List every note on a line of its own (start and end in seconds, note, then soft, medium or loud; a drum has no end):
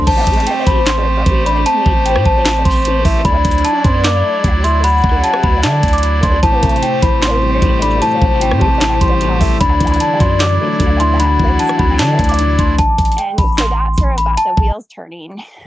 0.07 0.26 A1 loud
0.07 3.22 A3 medium
0.07 3.22 G4 medium
0.07 1.42 C5 loud
0.07 3.22 C5 medium
0.07 0.44 A5 loud
0.07 kick loud
0.07 closed hi-hat medium
0.07 crash loud
0.27 0.46 A1 loud
0.27 kick loud
0.27 closed hi-hat medium
0.34 closed hi-hat medium
0.40 closed hi-hat soft
0.47 0.62 G5 medium
0.47 closed hi-hat medium
0.67 1.24 A1 loud
0.67 0.82 B5 medium
0.67 kick loud
0.67 closed hi-hat medium
0.87 1.43 C6 medium
0.87 snare loud
0.87 clap medium
0.87 closed hi-hat medium
1.26 1.64 A1 loud
1.26 kick medium
1.26 closed hi-hat medium
1.46 1.65 D5 medium
1.46 1.61 B5 medium
1.46 closed hi-hat medium
1.66 3.01 C5 loud
1.66 2.03 A5 loud
1.66 closed hi-hat medium
1.86 2.17 A1 loud
1.86 kick loud
2.06 2.21 G5 medium
2.06 closed hi-hat medium
2.16 2.25 A2 loud
2.16 cross-stick loud
2.26 2.64 A1 loud
2.26 2.41 A5 medium
2.26 kick loud
2.45 snare loud
2.45 clap medium
2.45 closed hi-hat medium
2.65 3.03 A1 loud
2.65 3.21 C6 medium
2.65 kick loud
2.65 closed hi-hat medium
2.85 closed hi-hat medium
3.05 3.24 A1 loud
3.05 3.24 E5 medium
3.05 kick medium
3.05 open hi-hat medium
3.25 3.44 D2 loud
3.25 6.40 F#3 medium
3.25 6.40 E4 medium
3.25 6.40 D5 medium
3.25 4.60 D5 loud
3.25 3.62 B5 loud
3.25 kick loud
3.25 closed hi-hat medium
3.45 3.64 D2 loud
3.45 kick loud
3.45 closed hi-hat medium
3.51 closed hi-hat medium
3.58 closed hi-hat soft
3.65 3.80 A5 medium
3.65 closed hi-hat medium
3.84 4.23 F#2 loud
3.84 3.99 C6 medium
3.84 kick loud
3.84 closed hi-hat medium
4.04 4.60 D6 medium
4.04 snare loud
4.04 clap medium
4.04 closed hi-hat medium
4.44 5.01 D2 loud
4.44 kick medium
4.44 closed hi-hat medium
4.64 4.83 E5 medium
4.64 4.79 C6 medium
4.64 closed hi-hat medium
4.84 5.59 F#5 loud
4.84 5.21 B5 loud
4.84 closed hi-hat medium
5.04 5.23 D2 loud
5.04 kick loud
5.24 5.39 A5 medium
5.24 closed hi-hat medium
5.34 cross-stick loud
5.43 5.65 D2 loud
5.43 5.59 B5 medium
5.43 kick loud
5.63 5.82 D3 loud
5.63 6.39 D5 medium
5.63 5.91 A5 medium
5.63 snare loud
5.63 clap medium
5.63 closed hi-hat medium
5.83 6.21 D2 loud
5.83 kick loud
5.83 closed hi-hat medium
5.88 closed hi-hat medium
5.93 6.21 D6 medium
5.93 closed hi-hat medium
5.98 closed hi-hat medium
6.03 closed hi-hat medium
6.23 6.42 D2 loud
6.23 6.38 C6 medium
6.23 kick medium
6.23 closed hi-hat medium
6.43 6.62 A1 loud
6.43 6.81 A2 medium
6.43 9.57 A3 medium
6.43 9.57 G4 medium
6.43 7.78 C5 loud
6.43 9.57 C5 medium
6.43 6.80 A5 loud
6.43 kick loud
6.43 closed hi-hat medium
6.63 6.82 A1 loud
6.63 7.62 C3 medium
6.63 kick loud
6.63 closed hi-hat medium
6.69 closed hi-hat medium
6.76 closed hi-hat soft
6.82 7.21 A2 medium
6.82 6.97 G5 medium
6.82 closed hi-hat medium
7.02 7.60 A1 loud
7.02 8.02 E3 medium
7.02 7.17 B5 medium
7.02 kick loud
7.02 closed hi-hat medium
7.22 7.60 A2 medium
7.22 7.78 C6 medium
7.22 snare loud
7.22 clap medium
7.22 closed hi-hat medium
7.42 8.42 G3 medium
7.62 8.00 A1 loud
7.62 8.00 A2 medium
7.62 kick medium
7.62 closed hi-hat medium
7.82 8.81 A3 medium
7.82 8.01 D5 medium
7.82 7.97 B5 medium
7.82 closed hi-hat medium
8.02 8.40 A2 medium
8.02 9.37 C5 loud
8.02 8.39 A5 loud
8.02 closed hi-hat medium
8.22 8.53 A1 loud
8.22 9.21 C3 medium
8.22 kick loud
8.41 8.80 A2 medium
8.41 8.57 G5 medium
8.41 closed hi-hat medium
8.51 8.61 A2 loud
8.51 cross-stick loud
8.61 8.99 A1 loud
8.61 9.61 E3 medium
8.61 8.76 A5 medium
8.61 kick loud
8.81 9.19 A2 medium
8.81 8.96 A5 medium
8.81 snare loud
8.81 clap medium
8.81 closed hi-hat medium
9.01 9.39 A1 loud
9.01 9.61 G3 medium
9.01 9.57 C6 medium
9.01 kick loud
9.01 closed hi-hat medium
9.21 9.61 A2 medium
9.21 closed hi-hat medium
9.41 9.60 A1 loud
9.41 9.61 A3 medium
9.41 9.60 E5 medium
9.41 kick medium
9.41 open hi-hat medium
9.61 9.80 D2 loud
9.61 9.99 D3 medium
9.61 12.75 F#3 medium
9.61 12.75 E4 medium
9.61 12.75 D5 medium
9.61 10.96 D5 loud
9.61 9.98 B5 loud
9.61 kick loud
9.61 closed hi-hat medium
9.81 10.00 D2 loud
9.81 10.80 E3 medium
9.81 kick medium
9.81 closed hi-hat medium
9.87 closed hi-hat medium
9.94 closed hi-hat soft
10.00 10.39 D3 medium
10.00 10.15 A5 medium
10.00 closed hi-hat medium
10.20 10.58 F#2 loud
10.20 11.20 F#3 loud
10.20 10.35 C6 medium
10.20 kick medium
10.20 closed hi-hat medium
10.40 10.78 D3 medium
10.40 10.96 D6 medium
10.40 snare loud
10.40 clap medium
10.40 closed hi-hat medium
10.60 11.59 A3 medium
10.80 11.37 D2 loud
10.80 11.18 D3 medium
10.80 kick medium
10.80 closed hi-hat medium
11.00 11.99 D4 loud
11.00 11.19 E5 medium
11.00 11.15 C6 medium
11.00 closed hi-hat medium
11.20 11.58 D3 medium
11.20 11.95 F#5 loud
11.20 11.57 B5 loud
11.20 closed hi-hat medium
11.40 11.59 D2 loud
11.40 12.39 E3 medium
11.40 kick loud
11.59 11.98 D3 medium
11.59 11.74 A5 medium
11.59 closed hi-hat medium
11.69 cross-stick loud
11.79 12.01 D2 loud
11.79 12.79 F#3 medium
11.79 11.94 B5 medium
11.79 kick loud
11.99 12.37 D3 medium
11.99 12.18 D3 loud
11.99 12.75 D5 medium
11.99 12.27 A5 medium
11.99 snare loud
11.99 clap medium
11.99 closed hi-hat medium
12.19 12.57 D2 loud
12.19 12.79 A3 medium
12.19 kick loud
12.19 closed hi-hat medium
12.24 closed hi-hat medium
12.29 12.57 D6 medium
12.29 closed hi-hat medium
12.34 closed hi-hat medium
12.39 12.79 D3 loud
12.39 closed hi-hat medium
12.59 12.78 D2 loud
12.59 12.79 D4 medium
12.59 12.74 C6 medium
12.59 kick medium
12.59 closed hi-hat medium
12.79 12.98 A1 loud
12.79 13.16 A5 loud
12.79 kick loud
12.79 closed hi-hat medium
12.98 13.17 A1 loud
12.98 kick medium
12.98 closed hi-hat medium
13.05 closed hi-hat medium
13.12 closed hi-hat soft
13.18 13.33 G5 medium
13.18 closed hi-hat medium
13.38 13.95 A1 loud
13.38 13.53 B5 medium
13.38 kick medium
13.38 closed hi-hat medium
13.58 14.14 C6 medium
13.58 snare loud
13.58 clap medium
13.58 closed hi-hat medium
13.98 14.36 A1 loud
13.98 kick medium
13.98 closed hi-hat medium
14.18 14.33 B5 medium
14.18 closed hi-hat medium
14.37 14.73 A5 loud
14.37 closed hi-hat medium
14.57 14.73 A1 loud
14.57 kick medium